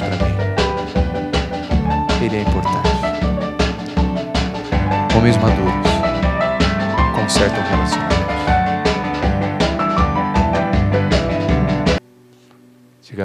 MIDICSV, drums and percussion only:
0, 0, Header, 1, 2, 480
1, 0, Start_track
1, 0, Key_signature, 1, "major"
1, 0, Tempo, 376176
1, 260, Time_signature, 4, 2, 24, 8
1, 15290, End_track
2, 0, Start_track
2, 0, Title_t, "Drums"
2, 11, Note_on_c, 9, 38, 36
2, 135, Note_off_c, 9, 38, 0
2, 135, Note_on_c, 9, 38, 30
2, 251, Note_off_c, 9, 38, 0
2, 251, Note_on_c, 9, 38, 34
2, 255, Note_on_c, 9, 36, 100
2, 378, Note_off_c, 9, 38, 0
2, 383, Note_off_c, 9, 36, 0
2, 496, Note_on_c, 9, 38, 28
2, 623, Note_off_c, 9, 38, 0
2, 738, Note_on_c, 9, 36, 86
2, 738, Note_on_c, 9, 38, 113
2, 738, Note_on_c, 9, 44, 88
2, 865, Note_off_c, 9, 36, 0
2, 865, Note_off_c, 9, 38, 0
2, 865, Note_off_c, 9, 44, 0
2, 975, Note_on_c, 9, 38, 36
2, 1100, Note_off_c, 9, 38, 0
2, 1100, Note_on_c, 9, 38, 31
2, 1222, Note_off_c, 9, 38, 0
2, 1222, Note_on_c, 9, 36, 115
2, 1222, Note_on_c, 9, 38, 35
2, 1349, Note_off_c, 9, 38, 0
2, 1350, Note_off_c, 9, 36, 0
2, 1463, Note_on_c, 9, 38, 35
2, 1591, Note_off_c, 9, 38, 0
2, 1701, Note_on_c, 9, 38, 113
2, 1701, Note_on_c, 9, 44, 88
2, 1703, Note_on_c, 9, 36, 91
2, 1828, Note_off_c, 9, 38, 0
2, 1828, Note_off_c, 9, 44, 0
2, 1830, Note_off_c, 9, 36, 0
2, 1944, Note_on_c, 9, 38, 31
2, 2064, Note_off_c, 9, 38, 0
2, 2064, Note_on_c, 9, 38, 34
2, 2182, Note_off_c, 9, 38, 0
2, 2182, Note_on_c, 9, 38, 36
2, 2183, Note_on_c, 9, 36, 108
2, 2309, Note_off_c, 9, 38, 0
2, 2311, Note_off_c, 9, 36, 0
2, 2427, Note_on_c, 9, 38, 31
2, 2555, Note_off_c, 9, 38, 0
2, 2665, Note_on_c, 9, 36, 86
2, 2667, Note_on_c, 9, 38, 119
2, 2667, Note_on_c, 9, 44, 89
2, 2793, Note_off_c, 9, 36, 0
2, 2795, Note_off_c, 9, 38, 0
2, 2795, Note_off_c, 9, 44, 0
2, 2910, Note_on_c, 9, 38, 36
2, 3032, Note_off_c, 9, 38, 0
2, 3032, Note_on_c, 9, 38, 31
2, 3147, Note_on_c, 9, 36, 102
2, 3152, Note_off_c, 9, 38, 0
2, 3152, Note_on_c, 9, 38, 30
2, 3275, Note_off_c, 9, 36, 0
2, 3280, Note_off_c, 9, 38, 0
2, 3391, Note_on_c, 9, 38, 35
2, 3519, Note_off_c, 9, 38, 0
2, 3625, Note_on_c, 9, 36, 94
2, 3630, Note_on_c, 9, 38, 101
2, 3630, Note_on_c, 9, 44, 93
2, 3753, Note_off_c, 9, 36, 0
2, 3758, Note_off_c, 9, 38, 0
2, 3758, Note_off_c, 9, 44, 0
2, 3872, Note_on_c, 9, 38, 30
2, 3988, Note_off_c, 9, 38, 0
2, 3988, Note_on_c, 9, 38, 31
2, 4099, Note_off_c, 9, 38, 0
2, 4099, Note_on_c, 9, 38, 38
2, 4103, Note_on_c, 9, 36, 107
2, 4226, Note_off_c, 9, 38, 0
2, 4230, Note_off_c, 9, 36, 0
2, 4343, Note_on_c, 9, 38, 30
2, 4470, Note_off_c, 9, 38, 0
2, 4583, Note_on_c, 9, 36, 88
2, 4583, Note_on_c, 9, 38, 108
2, 4583, Note_on_c, 9, 44, 84
2, 4711, Note_off_c, 9, 36, 0
2, 4711, Note_off_c, 9, 38, 0
2, 4711, Note_off_c, 9, 44, 0
2, 4823, Note_on_c, 9, 38, 41
2, 4944, Note_off_c, 9, 38, 0
2, 4944, Note_on_c, 9, 38, 32
2, 5061, Note_off_c, 9, 38, 0
2, 5061, Note_on_c, 9, 38, 32
2, 5064, Note_on_c, 9, 36, 115
2, 5189, Note_off_c, 9, 38, 0
2, 5192, Note_off_c, 9, 36, 0
2, 5304, Note_on_c, 9, 38, 36
2, 5432, Note_off_c, 9, 38, 0
2, 5544, Note_on_c, 9, 36, 83
2, 5546, Note_on_c, 9, 38, 112
2, 5546, Note_on_c, 9, 44, 87
2, 5672, Note_off_c, 9, 36, 0
2, 5673, Note_off_c, 9, 38, 0
2, 5673, Note_off_c, 9, 44, 0
2, 5790, Note_on_c, 9, 38, 37
2, 5908, Note_off_c, 9, 38, 0
2, 5908, Note_on_c, 9, 38, 28
2, 6025, Note_off_c, 9, 38, 0
2, 6025, Note_on_c, 9, 38, 35
2, 6026, Note_on_c, 9, 36, 109
2, 6153, Note_off_c, 9, 38, 0
2, 6154, Note_off_c, 9, 36, 0
2, 6265, Note_on_c, 9, 38, 28
2, 6393, Note_off_c, 9, 38, 0
2, 6500, Note_on_c, 9, 38, 119
2, 6500, Note_on_c, 9, 44, 96
2, 6504, Note_on_c, 9, 36, 93
2, 6628, Note_off_c, 9, 38, 0
2, 6628, Note_off_c, 9, 44, 0
2, 6632, Note_off_c, 9, 36, 0
2, 6745, Note_on_c, 9, 38, 38
2, 6865, Note_off_c, 9, 38, 0
2, 6865, Note_on_c, 9, 38, 30
2, 6986, Note_on_c, 9, 36, 107
2, 6987, Note_off_c, 9, 38, 0
2, 6987, Note_on_c, 9, 38, 31
2, 7113, Note_off_c, 9, 36, 0
2, 7115, Note_off_c, 9, 38, 0
2, 7231, Note_on_c, 9, 38, 33
2, 7359, Note_off_c, 9, 38, 0
2, 7463, Note_on_c, 9, 38, 114
2, 7463, Note_on_c, 9, 44, 93
2, 7464, Note_on_c, 9, 36, 86
2, 7591, Note_off_c, 9, 38, 0
2, 7591, Note_off_c, 9, 44, 0
2, 7592, Note_off_c, 9, 36, 0
2, 7705, Note_on_c, 9, 38, 36
2, 7826, Note_off_c, 9, 38, 0
2, 7826, Note_on_c, 9, 38, 31
2, 7943, Note_off_c, 9, 38, 0
2, 7943, Note_on_c, 9, 38, 34
2, 7944, Note_on_c, 9, 36, 112
2, 8071, Note_off_c, 9, 36, 0
2, 8071, Note_off_c, 9, 38, 0
2, 8184, Note_on_c, 9, 38, 33
2, 8311, Note_off_c, 9, 38, 0
2, 8420, Note_on_c, 9, 38, 125
2, 8420, Note_on_c, 9, 44, 84
2, 8423, Note_on_c, 9, 36, 97
2, 8547, Note_off_c, 9, 38, 0
2, 8547, Note_off_c, 9, 44, 0
2, 8550, Note_off_c, 9, 36, 0
2, 8662, Note_on_c, 9, 38, 38
2, 8783, Note_off_c, 9, 38, 0
2, 8783, Note_on_c, 9, 38, 35
2, 8903, Note_off_c, 9, 38, 0
2, 8903, Note_on_c, 9, 36, 116
2, 8903, Note_on_c, 9, 38, 35
2, 9030, Note_off_c, 9, 38, 0
2, 9031, Note_off_c, 9, 36, 0
2, 9150, Note_on_c, 9, 38, 36
2, 9277, Note_off_c, 9, 38, 0
2, 9383, Note_on_c, 9, 36, 88
2, 9384, Note_on_c, 9, 38, 101
2, 9384, Note_on_c, 9, 44, 85
2, 9510, Note_off_c, 9, 36, 0
2, 9512, Note_off_c, 9, 38, 0
2, 9512, Note_off_c, 9, 44, 0
2, 9629, Note_on_c, 9, 38, 33
2, 9746, Note_off_c, 9, 38, 0
2, 9746, Note_on_c, 9, 38, 33
2, 9858, Note_off_c, 9, 38, 0
2, 9858, Note_on_c, 9, 38, 32
2, 9861, Note_on_c, 9, 36, 115
2, 9985, Note_off_c, 9, 38, 0
2, 9989, Note_off_c, 9, 36, 0
2, 10100, Note_on_c, 9, 38, 29
2, 10228, Note_off_c, 9, 38, 0
2, 10337, Note_on_c, 9, 38, 112
2, 10337, Note_on_c, 9, 44, 89
2, 10338, Note_on_c, 9, 36, 84
2, 10465, Note_off_c, 9, 38, 0
2, 10465, Note_off_c, 9, 44, 0
2, 10466, Note_off_c, 9, 36, 0
2, 10573, Note_on_c, 9, 38, 36
2, 10691, Note_off_c, 9, 38, 0
2, 10691, Note_on_c, 9, 38, 30
2, 10811, Note_off_c, 9, 38, 0
2, 10811, Note_on_c, 9, 38, 30
2, 10815, Note_on_c, 9, 36, 106
2, 10938, Note_off_c, 9, 38, 0
2, 10942, Note_off_c, 9, 36, 0
2, 11050, Note_on_c, 9, 38, 35
2, 11178, Note_off_c, 9, 38, 0
2, 11294, Note_on_c, 9, 36, 83
2, 11294, Note_on_c, 9, 38, 117
2, 11294, Note_on_c, 9, 44, 93
2, 11421, Note_off_c, 9, 36, 0
2, 11421, Note_off_c, 9, 38, 0
2, 11421, Note_off_c, 9, 44, 0
2, 11535, Note_on_c, 9, 38, 33
2, 11650, Note_off_c, 9, 38, 0
2, 11650, Note_on_c, 9, 38, 36
2, 11770, Note_off_c, 9, 38, 0
2, 11770, Note_on_c, 9, 38, 36
2, 11771, Note_on_c, 9, 36, 104
2, 11897, Note_off_c, 9, 38, 0
2, 11899, Note_off_c, 9, 36, 0
2, 12013, Note_on_c, 9, 38, 34
2, 12141, Note_off_c, 9, 38, 0
2, 12250, Note_on_c, 9, 38, 111
2, 12250, Note_on_c, 9, 44, 86
2, 12252, Note_on_c, 9, 36, 85
2, 12377, Note_off_c, 9, 38, 0
2, 12377, Note_off_c, 9, 44, 0
2, 12380, Note_off_c, 9, 36, 0
2, 12493, Note_on_c, 9, 38, 37
2, 12617, Note_off_c, 9, 38, 0
2, 12617, Note_on_c, 9, 38, 31
2, 12731, Note_off_c, 9, 38, 0
2, 12731, Note_on_c, 9, 36, 108
2, 12731, Note_on_c, 9, 38, 59
2, 12858, Note_off_c, 9, 38, 0
2, 12859, Note_off_c, 9, 36, 0
2, 13211, Note_on_c, 9, 44, 84
2, 13211, Note_on_c, 9, 45, 88
2, 13213, Note_on_c, 9, 36, 84
2, 13339, Note_off_c, 9, 44, 0
2, 13339, Note_off_c, 9, 45, 0
2, 13340, Note_off_c, 9, 36, 0
2, 13454, Note_on_c, 9, 43, 82
2, 13581, Note_off_c, 9, 43, 0
2, 13694, Note_on_c, 9, 36, 112
2, 13696, Note_on_c, 9, 38, 38
2, 13822, Note_off_c, 9, 36, 0
2, 13824, Note_off_c, 9, 38, 0
2, 13939, Note_on_c, 9, 38, 31
2, 14067, Note_off_c, 9, 38, 0
2, 14175, Note_on_c, 9, 36, 94
2, 14179, Note_on_c, 9, 38, 118
2, 14179, Note_on_c, 9, 44, 90
2, 14302, Note_off_c, 9, 36, 0
2, 14307, Note_off_c, 9, 38, 0
2, 14307, Note_off_c, 9, 44, 0
2, 14418, Note_on_c, 9, 38, 39
2, 14541, Note_off_c, 9, 38, 0
2, 14541, Note_on_c, 9, 38, 34
2, 14656, Note_on_c, 9, 36, 109
2, 14661, Note_off_c, 9, 38, 0
2, 14661, Note_on_c, 9, 38, 33
2, 14784, Note_off_c, 9, 36, 0
2, 14789, Note_off_c, 9, 38, 0
2, 14902, Note_on_c, 9, 38, 35
2, 15029, Note_off_c, 9, 38, 0
2, 15135, Note_on_c, 9, 36, 85
2, 15139, Note_on_c, 9, 38, 105
2, 15139, Note_on_c, 9, 44, 90
2, 15262, Note_off_c, 9, 36, 0
2, 15267, Note_off_c, 9, 38, 0
2, 15267, Note_off_c, 9, 44, 0
2, 15290, End_track
0, 0, End_of_file